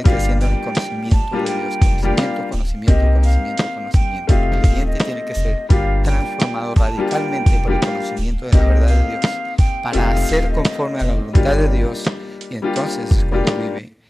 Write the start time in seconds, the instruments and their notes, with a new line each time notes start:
0.04 sub bass G1, upright piano G3 A#3 D4 F4 G4, flute F5, kick, closed hi-hat, sleigh bells
0.41 flute G5, shaker, sleigh bells
0.75 snare, closed hi-hat, sleigh bells
1.11 flute A5, kick, closed hi-hat, shaker, sleigh bells
1.33 upright piano G3 A#3 D4 F4 G4
1.46 flute G5, closed hi-hat, sleigh bells
1.82 sub bass F1, kick, closed hi-hat, shaker, sleigh bells
2.03 upright piano G3 A#3 D4 F4 G4, flute G5
2.17 flute F5, snare, closed hi-hat, sleigh bells
2.52 sub bass D1, shaker, sleigh bells
2.87 sub bass C2, upright piano A#3 C4 D#4 G4, flute D#5, kick, closed hi-hat, sleigh bells
3.23 flute F5, shaker, sleigh bells
3.57 snare, closed hi-hat, sleigh bells
3.94 flute G5, kick, closed hi-hat, shaker, sleigh bells
4.27 sub bass F1, upright piano A3 C4 D#4 F4 G4, flute F5, kick, closed hi-hat, sleigh bells
4.52 snare
4.64 sub bass D#1, kick, closed hi-hat, shaker, sleigh bells
4.87 flute D#5
5.00 snare, closed hi-hat, sleigh bells
5.34 sub bass F1, shaker, sleigh bells
5.69 sub bass G1, upright piano G3 A#3 D4 F4 G4, flute F5, kick, closed hi-hat, sleigh bells
6.05 flute G5, shaker, sleigh bells
6.40 snare, closed hi-hat, sleigh bells
6.76 flute A5, kick, closed hi-hat, shaker, sleigh bells
6.97 upright piano G3 A#3 D4 F4 G4
7.11 flute G5, closed hi-hat, sleigh bells
7.46 sub bass F1, kick, closed hi-hat, shaker, sleigh bells
7.67 upright piano G3 A#3 D4 F4 G4, flute G5
7.82 flute F5, snare, closed hi-hat, sleigh bells
8.16 sub bass D1, shaker, sleigh bells
8.52 sub bass C2, upright piano A#3 C4 D#4 G4, flute D#5, kick, closed hi-hat, sleigh bells
8.88 flute F5, shaker, sleigh bells
9.22 snare, closed hi-hat, sleigh bells
9.58 flute G5, kick, closed hi-hat, shaker, sleigh bells
9.92 sub bass F1, upright piano A3 C4 D#4 F4 G4, flute F5, closed hi-hat, sleigh bells
10.17 snare
10.29 sub bass D#1, closed hi-hat, shaker, sleigh bells
10.51 flute D#5
10.64 snare, closed hi-hat, sleigh bells
10.99 sub bass F1, shaker, sleigh bells
11.33 sub bass G1, upright piano G3 A#3 D4 F4 G4, kick, closed hi-hat
12.05 snare, closed hi-hat
12.41 closed hi-hat
12.62 upright piano G3 A#3 D4 F4 G4
12.76 closed hi-hat
13.11 sub bass F1, kick
13.32 upright piano G3 A#3 D4 F4 G4
13.47 snare, closed hi-hat